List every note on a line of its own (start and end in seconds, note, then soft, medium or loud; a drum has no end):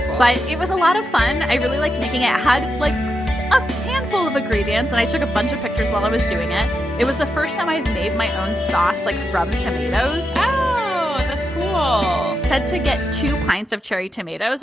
0.00 0.73 D2 loud
0.00 1.16 F#3 medium
0.00 7.82 A3 medium
0.00 0.77 D4 medium
0.00 4.48 F#4 medium
0.00 7.82 A4 medium
0.00 0.78 C#5 loud
0.35 snare loud
0.35 ride medium
0.35 tambourine medium
0.77 1.19 C#4 medium
1.19 2.19 D2 loud
1.19 7.82 F#3 medium
1.19 1.61 D4 medium
1.19 1.99 D5 loud
1.19 kick loud
1.19 ride medium
1.61 2.02 E4 medium
2.02 2.43 D4 medium
2.02 2.82 F#5 loud
2.02 snare medium
2.02 ride medium
2.02 tambourine medium
2.44 2.83 C#2 loud
2.44 2.86 B3 medium
2.85 4.07 D2 loud
2.85 3.27 A3 medium
2.85 3.72 F#5 loud
2.85 kick medium
2.85 ride medium
3.27 4.10 D4 medium
3.27 kick loud
3.69 4.54 E5 loud
3.69 snare loud
3.69 ride medium
3.69 tambourine medium
4.11 4.52 C#4 medium
4.52 5.53 D2 loud
4.52 4.94 D4 medium
4.52 7.82 E4 medium
4.52 7.05 D5 loud
4.52 kick loud
4.52 ride medium
4.94 5.36 E4 medium
5.35 5.77 D4 medium
5.35 snare loud
5.35 ride medium
5.35 tambourine medium
5.77 6.17 C#2 medium
5.77 6.19 B3 medium
5.77 kick medium
6.19 7.40 D2 loud
6.19 6.61 A3 medium
6.19 kick medium
6.19 ride medium
6.61 7.44 D4 medium
6.61 kick medium
7.02 7.86 E5 loud
7.02 snare loud
7.02 ride medium
7.02 tambourine medium
7.44 7.85 C#4 medium
7.85 8.86 D2 loud
7.85 11.16 G3 medium
7.85 11.16 B3 medium
7.85 8.27 D4 loud
7.85 11.16 F#4 medium
7.85 11.15 G4 loud
7.85 9.13 D5 loud
7.85 kick loud
7.85 ride medium
8.27 8.69 E4 medium
8.69 9.11 D4 medium
8.69 snare loud
8.69 ride medium
8.69 tambourine medium
9.11 9.50 C#2 medium
9.11 9.52 C#4 medium
9.11 9.52 A4 medium
9.52 10.73 D2 loud
9.52 9.94 B3 loud
9.52 10.38 B4 loud
9.52 kick medium
9.52 ride medium
9.94 10.77 E4 medium
9.94 kick medium
10.35 11.22 C#5 medium
10.35 snare loud
10.35 ride medium
10.35 tambourine medium
10.77 11.18 D4 medium
11.19 12.19 D2 loud
11.19 13.51 E3 medium
11.19 13.51 A3 medium
11.19 11.61 D4 loud
11.19 13.51 E4 medium
11.19 13.51 A4 loud
11.19 13.51 D5 loud
11.19 kick loud
11.19 ride medium
11.61 12.02 E4 medium
12.02 12.43 D4 medium
12.02 snare loud
12.02 ride medium
12.02 tambourine medium
12.44 12.84 C#2 medium
12.44 12.85 B3 medium
12.44 kick loud
12.85 13.51 D2 loud
12.85 13.27 A3 loud
12.85 kick medium
12.85 ride medium
13.27 13.51 D4 medium
13.27 kick medium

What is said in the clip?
Cool. But it was a lot of fun. I really liked making it. It had like a handful of ingredients and I took a bunch of pictures while I was doing it. It was the first time I've made my own sauce like from tomatoes. Oh, that's cool. It said to get two pints of cherry tomatoes.